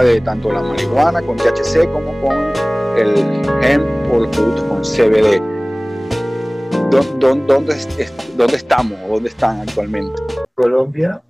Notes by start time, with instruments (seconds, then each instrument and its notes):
Already playing: upright bass F1, cello section F3 B3 C#4 G#4
0.50 tine electric piano F4 G#4 B4
0.77 upright bass G#1, snare, hi-hat pedal
1.38 tine electric piano G#4 A#4 C#5, snare
1.64 upright bass F#1, cello section F#3 A#3 D#4, brush sweep, snare
2.30 tine electric piano D#5
2.55 upright bass A#1, tine electric piano G#4 A#4 C#5, snare, hi-hat pedal
3.14 tine electric piano D#3 G#3 A#3 C#4, muted upright bass stroke, snare
3.43 upright bass C#2, tine electric piano G#4 A#4, brush sweep, snare
3.48 tine electric piano C#5
4.05 kick
4.32 upright bass D#2, tine electric piano C#4 D#4, snare, hi-hat pedal
4.37 tine electric piano A#4
4.62 upright bass C#2
4.92 upright bass A#1, snare
5.20 upright bass G2, cello section F3 G4, brush sweep, snare
5.25 tine electric piano D4 F4 A4
6.11 upright bass A#2, tine electric piano A#4, snare, hi-hat pedal
6.71 tine electric piano F3 G3 A#3 D4 E4 G4 C5, snare
6.99 upright bass G2, cello section D3 C4 E4, brush sweep, snare
7.89 upright bass E2, hi-hat pedal
8.19 snare
8.48 snare
8.78 upright bass F2, brush sweep, kick, snare, ride
9.08 upright bass D2
9.38 upright bass C2, snare
9.67 upright bass D2, snare, hi-hat pedal
9.94 tine electric piano A4
10.15 tine electric piano A#4
10.29 snare
10.37 tine electric piano C#5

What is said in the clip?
de tanto la marihuana, con THC, como con el hemp o los productos con CBD. ¿Dónde, estamos o dónde están actualmente? Colombia